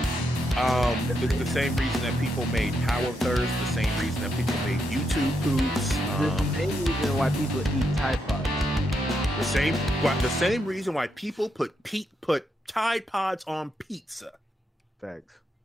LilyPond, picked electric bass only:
\new Staff \with { instrumentName = "Picked electric bass" } { \clef bass \time 4/4 \key e \minor \tempo 4 = 94 e,,16 e,,16 e,,16 d,16 e,,16 e,,16 e,,16 e,,16 e,,16 e,,16 e,,16 a,,16 e,,16 e,,16 e,,16 e,,16 | e,,16 e,,16 e,,16 r16 e,,16 b,,8 e,,16 a,,16 e,,16 e,,16 e,,16 e,,16 e,,16 e,,16 e,,16 | g,,16 g,,16 g,,16 e,16 g,,16 g,,16 g,,16 g,,16 g,,16 g,,16 g,,16 c,16 g,,16 g,,16 g,,16 g,,16 | g,,16 g,,16 g,,16 r16 g,,16 d,8 g,,16 c,8 g,,4 g,,8 |
e,,8 r2. r8 | }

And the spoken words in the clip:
Um, the, the same reason that people made Power Thirst, the same reason that people made YouTube poops. Um, the same reason why people eat Tide Pods. The same why the same reason why people put Pete put Tide Pods on pizza.